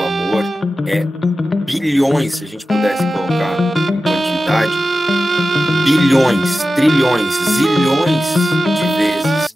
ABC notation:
X:1
M:4/4
L:1/16
Q:"Swing 16ths" 1/4=101
K:Fdor
V:1 name="Tenor saxophone"
G4 z12 | z2 C4 B,3 F2 E3 F2- | F12 D2 F2 | F3 A3 E2 F2 E4 D2 |]
V:2 name="Clean electric guitar" clef=bass
z2 G,2 F, D, E,2 F, E, G, z3 E,2 | z2 A,2 F, z E,2 F, E, G, F,2 z E,2 | z2 G,2 F, D, E,2 F, E, G, F,2 z E,2 | z2 A,2 F, z E,2 F, E, G, F,2 z E,2 |]